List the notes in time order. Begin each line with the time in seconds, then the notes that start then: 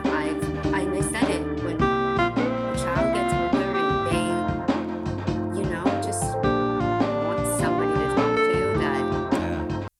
Already playing: D2 G3 A#3 G4 D5
0.04 D4 D#4 G4, snare, closed hi-hat
0.24 snare
0.42 D#2, kick, closed hi-hat
0.53 snare
0.63 D4 D#4 G4, kick, closed hi-hat
1.00 D2, kick, closed hi-hat
1.21 D#2 D4 D#4 G4, snare, closed hi-hat
1.30 A4
1.57 A#1, closed hi-hat
1.79 C2 A#3 C4 E4 G4 E5, kick, closed hi-hat
2.16 A#1 F4, kick, closed hi-hat
2.36 A#3 C4 D4, snare, closed hi-hat
2.45 E4
2.56 snare
2.74 C2, kick, closed hi-hat
2.95 A#3 C4 E4, kick, closed hi-hat
3.14 F4
3.31 D2, kick, snare, closed hi-hat
3.53 C2 A#3 C4 D4 G4, snare, closed hi-hat
3.60 E4
3.74 G4
3.89 F1, kick, closed hi-hat
4.00 G1
4.10 F1 F3 A3 D#4 F4, kick, closed hi-hat
4.48 F1, kick, closed hi-hat
4.68 A3 D#4 E4, snare, closed hi-hat
4.76 F4
4.88 snare
5.06 G1, kick, closed hi-hat
5.17 snare
5.27 A3 D#4 F4, kick, closed hi-hat
5.64 F1, kick, closed hi-hat
5.85 G1 D#4 G4 F5, snare, closed hi-hat
6.03 F4 A4
6.21 A1 G5, kick, closed hi-hat
6.34 A4 C5
6.43 A#1 G3 A#3 D4 G4, kick, closed hi-hat
6.80 A1 F4, kick, closed hi-hat
7.00 A#3 D4 G4, snare, closed hi-hat
7.20 snare
7.37 A#1, kick, closed hi-hat
7.58 A#3 C4 F4 G4, kick, closed hi-hat
7.65 D4
7.79 G4
7.95 C2, kick, closed hi-hat
8.16 A#1 A#3 D4 A4 A#4, snare, closed hi-hat
8.37 A4
8.53 F1, kick, closed hi-hat
8.65 G1
8.73 F1 F3 A3 C4 D#4 E4, kick, closed hi-hat
8.77 D#4 F4 G4
9.12 F1, kick, closed hi-hat
9.31 A3 D#4 F4, snare, closed hi-hat
9.52 snare
9.69 G1, kick, closed hi-hat
9.80 snare